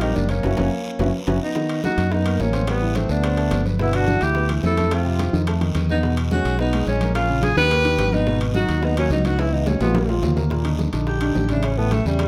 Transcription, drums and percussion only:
0.01 high bongo, high conga, high timbale
0.16 high bongo, low bongo, high conga, short guiro
0.29 high bongo, high conga, high timbale, short guiro
0.43 low bongo, high conga, high timbale, long guiro
0.57 low bongo, high conga, high timbale, long guiro
0.99 low bongo, high conga, high timbale, long guiro
1.27 low bongo, high conga, high timbale, long guiro
1.55 high bongo, high conga, long guiro
1.69 high conga, high timbale
1.84 high bongo, high conga, short guiro
1.98 high bongo, high conga, high timbale, short guiro
2.12 high bongo, high conga, long guiro
2.26 high bongo, high conga, high timbale
2.39 high bongo, low bongo, high conga, low timbale, short guiro
2.53 high bongo, high conga, high timbale, short guiro
2.67 high bongo, high conga, high timbale, long guiro
2.82 high conga
2.95 high bongo, high conga, high timbale, short guiro
3.09 high bongo, short guiro
3.24 high bongo, high conga, high timbale, long guiro
3.37 high bongo, high conga, high timbale
3.51 high bongo, low bongo, high conga, high timbale, low timbale, short guiro
3.66 high bongo, high conga, short guiro
3.79 high bongo, long guiro
3.93 high conga, high timbale
4.07 high bongo, high conga, short guiro
4.21 high bongo, high conga, high timbale, short guiro
4.35 high bongo, high conga, long guiro
4.49 high bongo, high conga, high timbale
4.63 high bongo, low bongo, high conga, low timbale, short guiro
4.77 high bongo, high conga, high timbale, short guiro
4.91 high bongo, high conga, high timbale, long guiro
5.19 high bongo, high conga, high timbale, short guiro
5.33 high bongo, high conga, short guiro
5.47 high bongo, high conga, high timbale, long guiro
5.61 high bongo, high timbale
5.75 high bongo, low bongo, high conga, high timbale, short guiro
5.89 high bongo, high conga, short guiro
6.03 high bongo, high conga, long guiro
6.17 high timbale
6.31 high bongo, high conga, short guiro
6.45 high bongo, high timbale, short guiro
6.59 high bongo, high conga, long guiro
6.73 high bongo, high conga, high timbale
6.87 high bongo, low bongo, high conga, short guiro
7.01 high bongo, high conga, high timbale, short guiro
7.15 high bongo, high conga, high timbale, long guiro
7.29 high conga
7.43 high bongo, high conga, high timbale, short guiro
7.57 high bongo, high conga, short guiro
7.71 high bongo, high conga, high timbale, long guiro
7.85 high bongo, high timbale
7.99 high bongo, low bongo, high conga, high timbale, low timbale, short guiro
8.12 high bongo, high conga, short guiro
8.27 high bongo, high conga, long guiro
8.40 high conga, high timbale
8.54 high bongo, high conga, short guiro
8.69 high bongo, high conga, high timbale, short guiro
8.83 high bongo, high conga, long guiro
8.96 high bongo, high conga, high timbale
9.10 high bongo, low bongo, high conga, short guiro
9.24 high bongo, high conga, high timbale, short guiro
9.39 high bongo, high conga, high timbale, long guiro
9.53 high conga
9.66 high bongo, high conga, low timbale, short guiro
9.81 high bongo, high conga, low timbale, short guiro
9.95 high bongo, high conga, low timbale, long guiro
10.08 high bongo, low timbale
10.23 high bongo, low bongo, low conga, low timbale, short guiro
10.36 high bongo, low conga, low timbale, short guiro
10.50 high bongo, high conga, long guiro
10.65 high timbale
10.79 high bongo, high conga, short guiro
10.93 high bongo, high conga, high timbale, short guiro
11.07 high bongo, high conga, long guiro
11.21 high bongo, high conga, high timbale
11.35 high bongo, low bongo, high conga, low timbale, short guiro
11.49 high bongo, high conga, high timbale, short guiro
11.63 high bongo, high conga, high timbale, long guiro
11.78 high conga
11.91 high bongo, high conga, high timbale, short guiro
12.06 high bongo, high conga, short guiro
12.19 high bongo, high conga, high timbale, long guiro

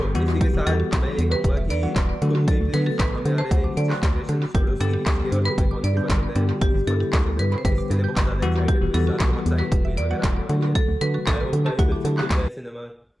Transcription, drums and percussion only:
0.15 closed hi-hat
0.41 kick, closed hi-hat
0.67 closed hi-hat
0.93 kick, snare, clap, closed hi-hat
1.19 closed hi-hat
1.44 kick, closed hi-hat
1.70 closed hi-hat
1.96 kick, snare, clap, closed hi-hat
2.22 closed hi-hat
2.48 kick, closed hi-hat
2.74 closed hi-hat
2.99 kick, snare, clap, closed hi-hat
3.25 closed hi-hat
3.51 kick, closed hi-hat
3.77 closed hi-hat
3.90 clap
4.03 kick, snare, clap, closed hi-hat
4.29 closed hi-hat
4.55 kick, closed hi-hat
4.81 closed hi-hat
5.06 kick, snare, clap, closed hi-hat
5.32 closed hi-hat
5.58 kick, closed hi-hat
5.84 closed hi-hat
6.10 kick, snare, clap, closed hi-hat
6.36 closed hi-hat
6.61 kick, closed hi-hat
6.87 closed hi-hat
7.13 kick, snare, clap, closed hi-hat
7.39 closed hi-hat
7.65 kick, closed hi-hat
7.91 closed hi-hat
8.17 kick, snare, clap, closed hi-hat
8.42 closed hi-hat
8.68 kick, closed hi-hat
8.94 closed hi-hat
9.20 kick, snare, clap, closed hi-hat
9.46 closed hi-hat
9.72 kick, closed hi-hat
9.98 closed hi-hat
10.24 kick, snare, clap, closed hi-hat
10.49 closed hi-hat
10.75 kick, closed hi-hat
11.01 closed hi-hat
11.27 kick, snare, clap, closed hi-hat
11.53 closed hi-hat
11.79 kick, closed hi-hat
12.05 closed hi-hat
12.18 clap
12.31 kick, snare, clap, closed hi-hat

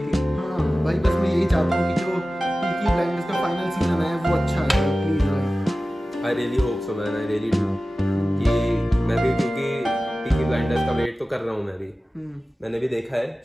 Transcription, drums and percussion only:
0.13 snare, ride
0.60 ride
1.05 kick, ride
1.50 kick, ride
1.96 snare, ride
2.43 ride
2.88 kick, ride
3.34 ride
3.81 snare, ride
4.27 ride
4.73 kick, ride
5.20 kick, ride
5.66 snare, ride
6.13 ride
6.58 kick, ride
7.06 ride
7.52 snare, ride
7.99 ride
8.45 kick, crash
8.92 kick, ride
9.39 snare, ride
9.85 ride
10.30 kick, ride
10.77 ride

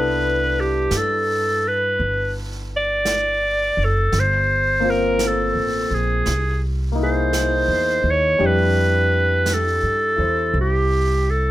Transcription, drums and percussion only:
0.91 brush sweep, snare, hi-hat pedal
1.99 brush sweep
3.05 brush sweep, snare, hi-hat pedal
4.12 brush sweep, snare
5.19 brush sweep, snare, hi-hat pedal
6.26 brush sweep, snare
7.33 brush sweep, snare, hi-hat pedal
8.39 brush sweep
9.46 brush sweep, snare, hi-hat pedal
10.53 brush sweep

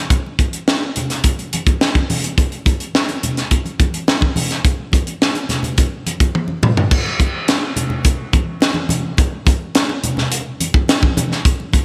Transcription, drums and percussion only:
0.10 kick, closed hi-hat, muted conga
0.26 muted conga
0.39 kick, closed hi-hat, high conga
0.53 closed hi-hat
0.68 snare, muted conga
0.96 closed hi-hat, low conga
1.10 snare, closed hi-hat
1.24 kick, closed hi-hat, muted conga
1.39 closed hi-hat, muted conga
1.53 closed hi-hat, high conga
1.67 kick, closed hi-hat
1.81 snare, muted conga
1.95 kick, closed hi-hat, high conga
2.10 open hi-hat, high conga, low conga
2.24 closed hi-hat
2.38 kick, closed hi-hat, muted conga
2.52 closed hi-hat
2.66 kick, closed hi-hat, high conga
2.80 closed hi-hat
2.95 snare
3.08 closed hi-hat, muted conga
3.23 closed hi-hat, low conga
3.37 snare, closed hi-hat
3.51 kick, closed hi-hat, muted conga
3.65 closed hi-hat, muted conga
3.80 kick, closed hi-hat, high conga
3.94 closed hi-hat
4.08 snare, muted conga
4.21 kick, muted conga, high conga
4.36 open hi-hat, high conga, low conga
4.51 snare, closed hi-hat
4.65 kick, closed hi-hat
4.92 kick, closed hi-hat, high conga
5.07 closed hi-hat
5.22 snare, muted conga
5.35 closed hi-hat, muted conga
5.49 snare, closed hi-hat, low conga
5.63 closed hi-hat, low conga
5.77 kick, closed hi-hat, muted conga
6.06 closed hi-hat, high conga
6.20 kick, closed hi-hat
6.35 high tom
6.48 muted conga, high conga
6.63 mid tom, high conga, low conga
6.77 floor tom
6.91 kick, crash, muted conga
7.06 muted conga
7.19 kick, closed hi-hat, high conga
7.48 snare, closed hi-hat, muted conga
7.76 closed hi-hat, low conga
7.90 low conga
8.04 kick, closed hi-hat, muted conga
8.33 kick, closed hi-hat, high conga
8.60 snare, closed hi-hat, muted conga
8.74 muted conga, high conga
8.89 closed hi-hat, high conga, low conga
9.17 kick, closed hi-hat, muted conga
9.46 kick, closed hi-hat, high conga
9.75 snare, closed hi-hat, muted conga
9.89 muted conga
10.04 closed hi-hat, low conga
10.17 snare, low conga
10.31 closed hi-hat, muted conga
10.60 closed hi-hat, high conga
10.74 kick
10.88 snare, closed hi-hat, muted conga
11.02 kick, muted conga, high conga
11.17 closed hi-hat, high conga, low conga
11.32 snare
11.45 kick, closed hi-hat, muted conga
11.60 muted conga
11.73 kick, closed hi-hat, high conga

